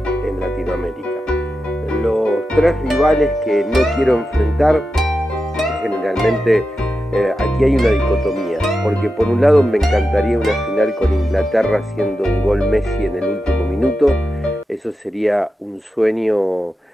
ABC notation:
X:1
M:4/4
L:1/8
Q:"Swing" 1/4=99
K:G
V:1 name="Resonator guitar played with a steel bar"
z8 | [K:Gm] z d3 f3 z | g2 f2 e3 z | z d3 f4 |
g2 d4 z2 | z8 |]
V:2 name="Ukulele"
[DFGB] [DFB] [DFGB] [DFB] [DFGB] [DFB] [DFGB] [DFB] | [K:Gm] [DFAB] [DFA] [DFAB] [DFA] [DFAB] [DFA] [DFAB] [DFA] | [EGBc] [EGc] [EGBc] [EGc] [EGBc] [EGc] [EGBc] [EGc] | [EFBc] [EFc] [EFBc] [EFc] [EFBc] [EFc] [EFBc] [EFc] |
[DGBd] [DGd] [DGBd] [DGd] [CGAd] [CAd] [CGAd] [CAd] | [FGBd] [FBd] [FGBd] [FBd] [FGBd] [FBd] [FGBd] [FBd] |]
V:3 name="Upright bass" clef=bass
G,,,4 D,,4 | [K:Gm] G,,,4 D,,2 D,,2 | E,,4 B,,,2 B,,,2 | C,,4 G,,2 G,,2 |
D,,4 D,,2 A,,,2 | G,,,4 D,,2 D,,2 |]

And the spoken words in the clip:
en Latinoamérica. Los tres rivales que no quiero enfrentar, generalmente eh, aquí hay una dicotomía, porque por un lado me encantaría una final con Inglaterra haciendo un gol Messi en el último minuto, eso sería un sueño